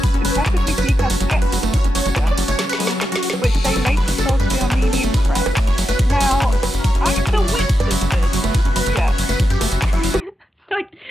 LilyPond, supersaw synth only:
\new Staff \with { instrumentName = "Supersaw synth" } { \time 4/4 \key fis \phrygian \tempo 4 = 141 b'16 r16 b'16 r8 cis''16 r16 b'16 r16 cis''16 r8. b'16 r8 | cis''16 r16 cis''16 r8 d''16 r16 cis''16 r16 b'16 r8. fis'16 r8 | a'16 r16 a'16 r8 b'16 r16 a'16 r16 b'16 r8. a'16 r8 | b'16 r16 b'16 r8 cis''16 r16 b'16 r16 cis''16 r8. b'16 r8 |
cis''16 r16 cis''16 r8 d''16 r16 cis''16 r16 d''16 r8. cis''16 r8 | b'16 r16 b'16 r8 cis''16 r16 b'16 r16 g'16 r8. e'16 r8 | }